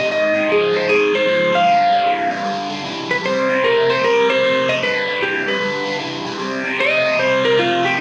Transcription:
Already playing: D#5
0.08 G#2 D#3 D#5
0.34 G#2 D#3
0.48 G#2 F3
0.52 G#4
0.72 G#2 F3
0.77 C5
0.88 G#2 D#3 G#4
1.13 G#2 D#3 C5
1.27 G#2 F3
1.52 G#2 F3 F5
1.65 G2 D3
1.90 G2 D3
2.04 G2 E3
2.30 G2 E3
2.44 G2 D3
2.69 G2 D3
2.84 G2 E3
3.10 G2 E3 B4
3.24 C3 G3 C5
3.49 C3 G3
3.63 C3 A3 A#4
3.89 C3 A3 C5
4.03 C3 G3 A#4
4.28 C3 G3 C5
4.43 C3 A3
4.68 C3 A3 D#5
4.82 G2 D3 B4
5.07 G2 D3
5.21 G2 E3 G4
5.46 G2 E3 B4
5.60 G2 D3
5.85 G2 D3
5.99 G2 E3
6.24 G2 E3
6.38 C3 G3
6.63 C3 G3
6.78 C3 A3 D#5
7.03 C3 A3
7.17 C3 G3 C5
7.42 C3 G3 A#4
7.57 C3 A3 F4
7.82 C3 A3 G4
7.96 F2 C3

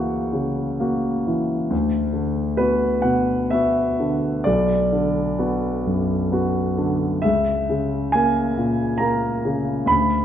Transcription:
Already playing: C#2 E3 A#3 F#4 C#5
0.33 C#3
0.80 A#3 F#4
1.27 E3
1.70 D2
2.13 D3
2.57 B3 F#4 B4
3.02 B2 F#5
3.50 B3 F#4 E5
4.00 D3
4.44 B1 D5
4.92 D3
5.39 B3 F#4
5.87 F#2
6.32 B3 F#4
6.78 D3
7.22 C#2 E5
7.69 C#3
8.12 A#3 A#4 G#5
8.57 A#2
8.98 A#3 A#4 A#5
9.45 C#3
9.86 D2 B5

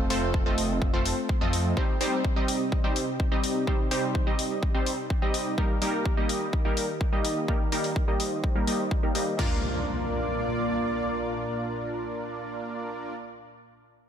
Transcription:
Already playing: A3 C4 F4
0.10 F1 A3 C4 F4 A4 C5, open hi-hat
0.34 kick
0.46 F1 A3 C4 F4 A4 D#5
0.58 open hi-hat
0.82 kick
0.94 F1 A3 C4 F4 A4 C5
1.05 open hi-hat
1.29 kick
1.41 F2 A3 C4 F4 A4 D#5
1.53 open hi-hat
1.77 C3 G3 C4 D#4 G4 C5, kick
2.01 G3 C4 D#4 G4 C5, open hi-hat
2.25 kick
2.36 G3 C4 D#4 G4 D#5
2.48 open hi-hat
2.72 kick
2.84 G3 C4 D#4 G4 C5
2.96 open hi-hat
3.20 kick
3.32 G3 C4 D#4 G4 D#5
3.44 open hi-hat
3.67 G3 C4 D#4 G4 C5, kick
3.91 G3 C4 D#4 G4 C5, open hi-hat
4.15 kick
4.27 G3 C4 D#4 G4 D#5
4.39 open hi-hat
4.63 kick
4.75 G3 C4 D#4 G4 C5
4.86 open hi-hat
5.10 kick
5.22 G3 C4 D#4 G4 D#5
5.34 open hi-hat
5.58 D#3 G3 A#3 D#4 G4 A#4, kick
5.82 G3 A#3 D#4 G4 A#4, open hi-hat
6.05 kick
6.17 G3 A#3 D#4 G4 D#5
6.29 open hi-hat
6.53 kick
6.65 G3 A#3 D#4 G4 A#4
6.77 open hi-hat
7.01 kick
7.13 G3 A#3 D#4 G4 D#5
7.25 open hi-hat
7.48 G3 A#3 D#4 G4 A#4 C5, kick
7.72 G3 A#3 D#4 G4 A#4, open hi-hat
7.84 open hi-hat
7.96 kick
8.08 G3 A#3 D#4 G4 D#5
8.20 open hi-hat
8.44 kick
8.56 G3 A#3 D#4 G4 A#4
8.67 G3 A#3 D#4 G4 D#5, open hi-hat
8.91 kick
9.03 G3 A#3 D#4 G4 A#4
9.15 G3 A#3 D#4 G4 D#5, open hi-hat
9.39 A#2 A#3 D4 F4 A#4 D5, kick, crash, impact

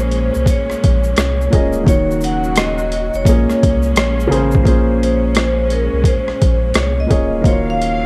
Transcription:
Already playing: A#1 A#2 G#3 A#3 C#4 G#4 C5
0.11 closed hi-hat
0.34 C2, shaker
0.46 kick, closed hi-hat, shaker
0.50 C#5
0.70 A#1, cross-stick, shaker
0.84 A#1, kick, closed hi-hat
1.04 shaker
1.16 C2, cross-stick, closed hi-hat, shaker
1.41 shaker
1.50 D1 A#2 A#3 C#4 G#4, kick, closed hi-hat
1.55 D#5
1.73 shaker
1.83 D#1 C#3 D#3 F#3 A#3 D#4 F#4, kick
1.88 C#5, closed hi-hat, shaker
2.11 shaker
2.21 F#5, closed hi-hat, shaker
2.44 shaker
2.56 D#5, cross-stick, closed hi-hat, shaker
2.78 shaker
2.92 closed hi-hat
3.14 F1 C#5, shaker
3.25 A#1 A#2 G#3 A#3 C#4, kick, closed hi-hat, shaker
3.29 G#4 C#5
3.49 C2, cross-stick, shaker
3.63 C2, kick, closed hi-hat
3.82 shaker
3.96 A#1, cross-stick, closed hi-hat, shaker
4.20 shaker
4.27 A1 C#3 A#3 C#4 G#4
4.32 C5, closed hi-hat
4.51 kick, shaker
4.62 A#1 A#2 G#3 A#3 C#4 G#4, kick
4.67 C5, closed hi-hat
5.03 C5, closed hi-hat
5.35 C5, cross-stick, closed hi-hat
5.70 A#4, closed hi-hat
5.93 C2
6.04 C5, kick, closed hi-hat
6.28 A#1, cross-stick
6.42 A#1, kick, closed hi-hat
6.74 C2 C#5, cross-stick, closed hi-hat
7.00 D#5
7.06 A#2 A#3 C#4
7.11 D1 G#4 C#5, kick, closed hi-hat
7.41 D#1 C#3 D#3 F#3 A#3 F4 F#4 F5, kick
7.45 C5 C#5, closed hi-hat
7.52 C#5
7.70 F5
7.82 closed hi-hat

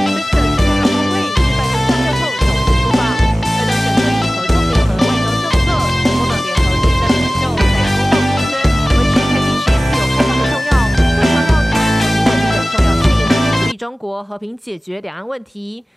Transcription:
Already playing: G2
0.06 E5, open hi-hat
0.33 D2, kick, open hi-hat
0.58 G2 D5, kick, open hi-hat
0.84 D5, snare, open hi-hat
1.11 open hi-hat
1.35 C2 C5, kick, open hi-hat
1.63 open hi-hat
1.75 A4
1.89 snare, open hi-hat
2.13 B4, open hi-hat
2.39 C2 C5, kick, open hi-hat
2.67 B1, kick, open hi-hat
2.91 A4, snare, open hi-hat
3.19 A1, kick, open hi-hat
3.43 A1 A4, open hi-hat
3.68 G4, open hi-hat
3.97 snare, open hi-hat
4.22 E5, open hi-hat
4.49 E2, kick, open hi-hat
4.73 A1 D5, kick, open hi-hat
4.99 D5, snare, open hi-hat
5.27 open hi-hat
5.51 F1 C5, kick, open hi-hat
5.67 snare
5.79 open hi-hat
5.90 C5
6.05 snare, open hi-hat
6.30 D5, open hi-hat
6.55 F1 C5, kick, open hi-hat
6.83 F1, kick, open hi-hat
7.07 C5, snare, open hi-hat
7.35 F1, open hi-hat
7.58 G1 G3 B3 D4 G4 B4, kick, open hi-hat
7.84 G4, open hi-hat
8.12 G3 B3 D4 G4, snare, open hi-hat
8.37 E5, open hi-hat
8.64 D2, kick, open hi-hat
8.87 G1 D5, kick, open hi-hat
9.14 G3 B3 D4 G4 D5, snare, open hi-hat
9.42 open hi-hat
9.67 C2 E3 G3 D4 E4 E5, kick, open hi-hat
9.94 C5, open hi-hat
10.19 E3 G3 D4 E4, snare, open hi-hat
10.44 A5, open hi-hat
10.71 C2, kick, open hi-hat
10.95 E2 G5, kick, open hi-hat
11.22 E3 G3 D4 E4 G5, snare, open hi-hat
11.49 A1, kick, open hi-hat
11.73 A1 E3 A3 C4 E4 A4, open hi-hat
12.00 G4, open hi-hat
12.26 E3 A3 C4 E4, snare, open hi-hat
12.50 E5, open hi-hat
12.78 E2, kick, open hi-hat
13.02 A1 D5, kick, open hi-hat
13.28 E3 A3 C4 E4 D5, snare, open hi-hat
13.53 C5, open hi-hat

